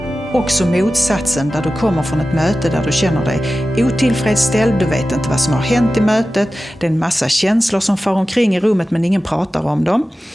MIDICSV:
0, 0, Header, 1, 2, 480
1, 0, Start_track
1, 0, Tempo, 1176471
1, 609, Time_signature, 3, 2, 24, 8
1, 610, Tempo, 1252610
1, 3175, End_track
2, 0, Start_track
2, 0, Title_t, "Pipe organ"
2, 0, Program_c, 0, 19
2, 0, Note_on_c, 0, 74, 89
2, 9, Note_on_c, 0, 60, 84
2, 107, Note_off_c, 0, 60, 0
2, 123, Note_on_c, 0, 31, 85
2, 123, Note_on_c, 0, 43, 83
2, 123, Note_on_c, 0, 59, 82
2, 269, Note_off_c, 0, 31, 0
2, 270, Note_off_c, 0, 43, 0
2, 359, Note_on_c, 0, 32, 73
2, 359, Note_on_c, 0, 44, 73
2, 478, Note_off_c, 0, 74, 0
2, 514, Note_off_c, 0, 32, 0
2, 514, Note_off_c, 0, 44, 0
2, 541, Note_off_c, 0, 59, 0
2, 609, Note_on_c, 0, 48, 77
2, 610, Note_on_c, 0, 64, 74
2, 610, Note_on_c, 0, 72, 75
2, 611, Note_on_c, 0, 36, 75
2, 620, Note_on_c, 0, 55, 61
2, 621, Note_on_c, 0, 60, 66
2, 2340, Note_off_c, 0, 48, 0
2, 2341, Note_off_c, 0, 36, 0
2, 2341, Note_off_c, 0, 64, 0
2, 2341, Note_off_c, 0, 72, 0
2, 2346, Note_off_c, 0, 55, 0
2, 2346, Note_off_c, 0, 60, 0
2, 3175, End_track
0, 0, End_of_file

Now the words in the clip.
Också motsatsen, där du kommer från ett möte där du känner dig otillfredsställd, du vet inte vad som har hänt i mötet, det är en massa känslor som far omkring i rummet men ingen pratar om dem.